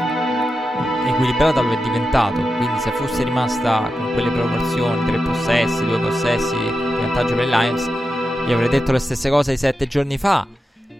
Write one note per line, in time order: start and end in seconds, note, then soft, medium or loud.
0.00 0.74 B3 soft
0.00 0.75 D#4 soft
0.00 0.74 A4 soft
0.00 0.74 B4 soft
0.00 0.75 F#5 medium
0.75 0.83 E2 medium
0.75 1.52 B3 soft
0.75 1.52 D#4 soft
0.75 1.52 A4 soft
0.75 1.51 B4 soft
0.75 2.31 B5 medium
1.53 1.61 E2 soft
1.53 2.30 B3 soft
1.53 2.30 D#4 soft
1.53 2.30 A4 soft
1.53 2.29 B4 soft
2.30 2.38 E2 soft
2.30 3.12 B3 soft
2.30 3.11 D#4 soft
2.30 3.10 A4 soft
2.30 3.10 B4 soft
3.11 3.20 E2 soft
3.11 3.93 B3 soft
3.11 3.93 D#4 soft
3.11 3.92 A4 soft
3.11 3.92 B4 soft
3.93 8.70 E2 soft
3.93 8.71 B3 soft
3.93 8.71 E4 soft
3.93 8.69 G4 soft
3.93 8.69 B4 soft
3.93 8.70 E6 soft